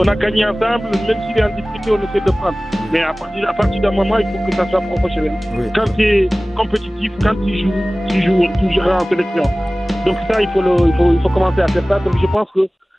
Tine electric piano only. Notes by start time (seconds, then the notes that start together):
0.01 D3 A3 D4
0.07 F4 C5
3.59 G3 D4 F4
3.64 A4 A#4 C5
7.18 G3 D4 F4
7.24 G#4 B4
10.76 C3 C4 D4
10.82 E4 A#4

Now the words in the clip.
on a gagné ensemble, même s'il est en difficulté, on essaie de le prendre. Oui. Mais à partir, à partir d'un moment, il faut que ça soit professionnel. Oui. Quand tu es compétitif, quand tu joues, tu joues, tu joueras en sélection. Donc ça, il faut, le, il, faut, il faut commencer à faire ça. Donc je pense que